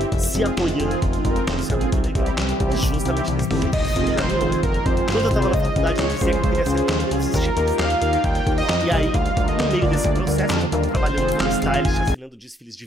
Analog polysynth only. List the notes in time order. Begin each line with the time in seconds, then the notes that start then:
0.35 C4 F4 G#4
0.80 C4 F4 G#4
1.25 C4 F4 A#4
1.70 C4 F4 G#4
2.15 C4 E4 G4
2.60 C4 E4 G4
3.06 C4 E4 G4
3.51 C4 E4 G4
3.96 C4 F4 G#4
4.07 C4 F4 A#4
4.41 C4 F4 G#4
4.86 C4 F4 G4
4.97 C4 F4 G#4
5.31 C4 F4 G#4
5.42 C4 F4 G#4
5.76 C#4 F4 G#4
5.87 C#4 F4 G#4
6.21 C#4 F4 G#4
6.66 C#4 F4 G#4
6.78 C#4 F4 G#4
7.11 C#4 F4 G#4
7.23 C#4 F4 G#4
7.57 D#4 G4 A#4
7.68 D#4 G4 A#4
8.02 D#4 G4 A#4
8.47 D#4 G4 A#4
8.58 D#4 G4 C5
8.92 D#4 G4 A#4
9.03 D#4 G4 C5
9.37 D4 F4 A#4
9.48 D4 F4 A#4
9.82 D4 F4 A#4
10.27 D4 F4 A#4
10.39 D4 F4 A#4
10.72 D4 F4 A#4
10.84 D4 F4 A#4
11.18 C4 F4 G#4
11.29 C4 F4 G#4
11.63 C4 F4 G#4
12.08 C4 F4 G#4